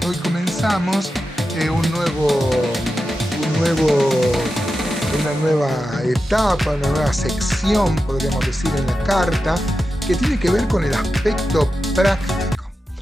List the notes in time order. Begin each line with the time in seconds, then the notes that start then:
Already playing: riser
0.02 F3, snare, open hi-hat, tambourine
0.13 D3, closed hi-hat, tambourine
0.25 D3, snare, closed hi-hat, tambourine
0.47 D3 F3 A3 D4, snare, open hi-hat, tambourine
0.59 F3, closed hi-hat, mid tom, tambourine
0.70 D3, snare, closed hi-hat, tambourine
0.93 F3, snare, open hi-hat, tambourine
1.04 D3, closed hi-hat, tambourine
1.15 D3, snare, closed hi-hat, tambourine
1.38 D3 F3 A3 D4, snare, mid tom, open hi-hat, tambourine
1.50 F3, closed hi-hat, tambourine
1.61 D3, snare, closed hi-hat, tambourine
1.73 mid tom
1.84 F3, snare, open hi-hat, tambourine
1.95 D3, closed hi-hat, tambourine
2.06 D3, snare, closed hi-hat, tambourine
2.29 D3 F3 A3 D4, snare, open hi-hat, tambourine
2.41 F3, closed hi-hat, mid tom, tambourine
2.52 D3 F3 A3 D4, snare, closed hi-hat, tambourine
2.63 snare
2.75 F3, snare, open hi-hat, tambourine
2.86 D3, snare, closed hi-hat, tambourine
2.97 D3 F3 A3 D4, snare, closed hi-hat, tambourine
3.09 snare
3.20 F3, snare, mid tom, open hi-hat, tambourine
3.32 D3, snare, closed hi-hat, tambourine
3.43 D3 F3 A3 D4, snare, closed hi-hat, tambourine
3.54 snare, mid tom
3.65 F3, snare, open hi-hat, tambourine
3.77 D3, snare, closed hi-hat, tambourine
3.88 D3 F3 A3 D4, snare, closed hi-hat, tambourine
4.00 snare
4.11 F3, snare, open hi-hat, tambourine
4.23 D3, snare, closed hi-hat, mid tom, tambourine
4.34 D3 F3 A3 D4, snare, closed hi-hat, tambourine
4.39 snare
4.45 snare
4.51 snare
4.56 D3 F3 A3 D4, snare, mid tom, open hi-hat, tambourine
4.62 snare
4.68 snare, closed hi-hat, tambourine
4.74 snare
4.79 D3 F3 A3 D4, snare, closed hi-hat, tambourine
4.85 snare
4.91 snare
4.96 snare
5.02 D3 F3 A3 D4, snare, mid tom, open hi-hat, tambourine
5.08 snare
5.13 snare, closed hi-hat, tambourine
5.19 snare
5.25 D3
5.47 D3
5.70 D3
5.93 D3, high tom
6.04 mid tom
6.15 F#3 C#4, kick, closed hi-hat, tambourine, crash, impact
6.27 F#1, tambourine
6.38 F#1 A3, open hi-hat, tambourine
6.50 F#1 F#3, closed hi-hat, tambourine
6.61 F#3, kick, clap, closed hi-hat, tambourine
6.73 F#1, tambourine
6.84 F#1 F#3 A3 C#4 F#4, mid tom, open hi-hat, tambourine
6.95 F#1 A3, closed hi-hat, tambourine
7.06 F#3, kick, closed hi-hat, tambourine
7.18 F#1 F#3, mid tom, tambourine
7.29 F#1 A3, open hi-hat, tambourine
7.41 F#1 F#3, closed hi-hat, tambourine
7.52 F#3, kick, clap, closed hi-hat, tambourine
7.63 F#1 A3 C#4 F#4, tambourine
7.74 F#1 A3, open hi-hat, tambourine
7.86 F#1 F#3, closed hi-hat, mid tom, tambourine
7.97 F#3, kick, closed hi-hat, tambourine
8.09 F#1, tambourine
8.20 F#1 A3, open hi-hat, tambourine
8.32 F#1 F#3, closed hi-hat, tambourine
8.43 F#3, kick, clap, closed hi-hat, tambourine
8.54 F#1, tambourine
8.65 F#1 F#3 A3 C#4 F#4, mid tom, open hi-hat, tambourine
8.77 F#1 A3, closed hi-hat, tambourine
8.88 F#3 A3 C#4 F#4, kick, closed hi-hat, tambourine
9.00 F#1 F#3, mid tom, tambourine
9.11 F#1 A3 C#4 F#4, open hi-hat, tambourine
9.23 F#1 F#3, closed hi-hat, tambourine
9.34 F#3 A3 C#4 F#4, kick, clap, closed hi-hat, tambourine
9.45 F#1, tambourine
9.56 F#1 A3, open hi-hat, tambourine
9.68 F#1 F#3, closed hi-hat, mid tom, tambourine
9.79 F#3, kick, closed hi-hat, tambourine
9.91 F#1, tambourine
10.02 F#1 A3, open hi-hat, tambourine
10.13 F#1 F#3, closed hi-hat, tambourine
10.25 F#3, kick, clap, closed hi-hat, tambourine
10.36 F#1, tambourine
10.47 F#1 F#3 A3 C#4 F#4, mid tom, open hi-hat, tambourine
10.59 F#1 A3, closed hi-hat, tambourine
10.70 F#3, kick, closed hi-hat, tambourine
10.82 F#1 F#3, mid tom, tambourine
10.93 F#1 A3, open hi-hat, tambourine
11.04 F#1 F#3, closed hi-hat, tambourine
11.15 F#3, kick, clap, closed hi-hat, tambourine
11.27 F#1 A3 C#4 F#4, tambourine
11.38 F#1 A3, open hi-hat, tambourine
11.50 F#1 F#3, closed hi-hat, mid tom, tambourine
11.61 F#3, kick, closed hi-hat, tambourine
11.73 F#1, tambourine
11.84 F#1 A3, open hi-hat, tambourine
11.95 F#1 F#3, closed hi-hat, tambourine
12.06 F#3, kick, clap, closed hi-hat, tambourine
12.18 F#1, tambourine
12.29 F#1 F#3 A3 C#4 F#4, mid tom, open hi-hat, tambourine
12.41 F#1 A3, closed hi-hat, tambourine
12.52 F#3 A3 C#4 F#4, kick, closed hi-hat, tambourine